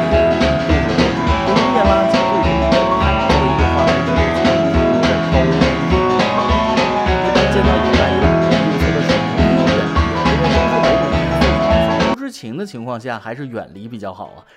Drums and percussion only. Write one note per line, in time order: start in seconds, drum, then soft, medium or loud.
0.01 ride medium
0.11 kick loud
0.11 ride medium
0.30 snare soft
0.30 ride medium
0.40 snare loud
0.40 ride medium
0.59 snare soft
0.59 ride medium
0.69 kick loud
0.69 snare soft
0.69 ride medium
0.88 snare soft
0.88 ride medium
0.98 kick medium
0.98 snare loud
0.98 ride medium
1.16 ride medium
1.27 kick loud
1.27 ride medium
1.46 snare soft
1.46 ride medium
1.56 snare loud
1.56 ride medium
1.74 ride medium
1.84 kick loud
1.84 snare soft
1.84 ride medium
2.03 ride medium
2.13 snare loud
2.13 ride medium
2.32 ride medium
2.43 kick loud
2.43 ride medium
2.61 ride medium
2.71 snare loud
2.71 ride medium
2.91 ride medium
3.00 kick loud
3.00 ride medium
3.19 snare soft
3.19 ride medium
3.29 kick medium
3.29 snare loud
3.29 ride medium
3.47 ride medium
3.58 kick loud
3.58 ride medium
3.77 snare soft
3.77 ride medium
3.87 snare loud
3.87 ride medium
4.06 ride medium
4.16 kick loud
4.16 snare soft
4.16 ride medium
4.35 snare soft
4.35 ride medium
4.44 snare loud
4.44 ride medium
4.64 ride medium
4.74 kick loud
4.74 ride medium
4.93 ride medium
5.03 snare loud
5.03 ride medium
5.22 snare soft
5.22 ride medium
5.32 kick loud
5.32 snare soft
5.32 ride medium
5.51 snare soft
5.51 ride medium
5.61 kick medium
5.61 snare loud
5.61 ride medium
5.80 ride medium
5.90 kick loud
5.90 ride medium
6.09 snare soft
6.09 ride medium
6.19 snare loud
6.19 ride loud
6.39 snare soft
6.39 ride medium
6.48 kick loud
6.48 ride medium
6.67 snare soft
6.67 ride medium
6.77 snare loud
6.77 ride medium
6.96 ride medium
7.06 kick loud
7.06 ride medium
7.25 ride medium
7.35 snare loud
7.35 ride medium
7.54 ride medium
7.64 kick loud
7.64 snare soft
7.64 ride medium
7.83 snare soft
7.83 ride medium
7.93 kick medium
7.93 snare loud
7.93 ride medium
8.12 ride medium
8.22 kick loud
8.22 ride medium
8.41 snare soft
8.41 ride medium
8.51 snare loud
8.51 ride medium
8.70 snare soft
8.70 ride medium
8.80 kick loud
8.80 snare soft
8.80 ride medium
8.99 snare soft
8.99 ride medium
9.09 snare loud
9.09 ride medium
9.28 ride medium
9.38 kick loud
9.38 ride medium
9.57 snare soft
9.57 ride medium
9.67 snare loud
9.67 ride medium
9.86 ride medium
9.96 kick loud
9.96 snare soft
9.96 ride medium
10.15 snare soft
10.15 ride medium
10.25 kick medium
10.25 snare loud
10.25 ride medium
10.44 snare medium
10.50 kick loud
10.50 snare loud
10.54 snare soft
10.54 ride medium
10.73 ride medium
10.83 snare loud
10.83 ride medium
11.02 ride medium
11.12 kick loud
11.12 ride medium
11.31 ride medium
11.41 kick medium
11.41 snare loud
11.41 ride medium
11.60 snare soft
11.60 ride medium
11.70 kick loud
11.70 ride medium
11.90 snare soft
11.90 ride medium
12.00 snare loud
12.00 ride medium